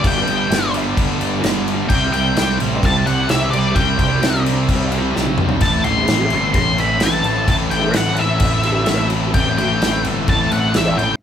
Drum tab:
CC |x-x-x-x-x-x-x-x-|x-x-x-x-x-x-x-x-|x-x-x-x-x-x-----|x-x-x-x-x-x-x-x-|
SD |----o-------o---|----o-------o---|----o-------o---|----o-------o---|
T1 |----------------|----------------|-------------o--|----------------|
T2 |----------------|----------------|--------------o-|----------------|
FT |----------------|----------------|---------------o|----------------|
BD |o-------o-------|o-------o-------|o-o-----o-------|o-------o-------|

CC |x-x-x-x-x-x-x-x-|x-x-x-x-x-x-x-x-|
SD |----o-------o---|----o-------o---|
T1 |----------------|----------------|
T2 |----------------|----------------|
FT |----------------|----------------|
BD |o-------o-------|o-------o-------|